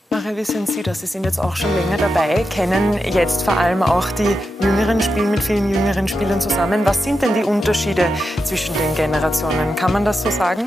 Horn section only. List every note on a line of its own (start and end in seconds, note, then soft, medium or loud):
1.61 1.91 D#3 medium
1.61 1.91 A#3 medium
1.61 1.91 F#4 loud
1.99 2.70 D#3 medium
1.99 2.70 A#3 medium
1.99 2.71 F#4 medium
3.11 3.41 B2 medium
3.11 3.41 G#3 medium
3.11 3.41 D#4 medium
3.48 3.79 D#3 medium
3.48 3.78 B3 medium
3.48 3.78 F#4 medium
3.87 4.40 B2 medium
3.87 4.40 G#3 medium
3.87 4.40 D#4 medium
4.62 4.92 F3 loud
4.62 4.92 C#4 loud
4.62 4.92 G#4 loud
5.00 5.71 F3 medium
5.00 5.71 C#4 medium
5.00 5.71 G#4 medium
6.12 6.42 C#3 medium
6.12 6.42 A#3 medium
6.12 6.42 F#4 medium
6.49 7.21 C#3 medium
6.49 7.21 A#3 medium
6.49 7.21 F4 medium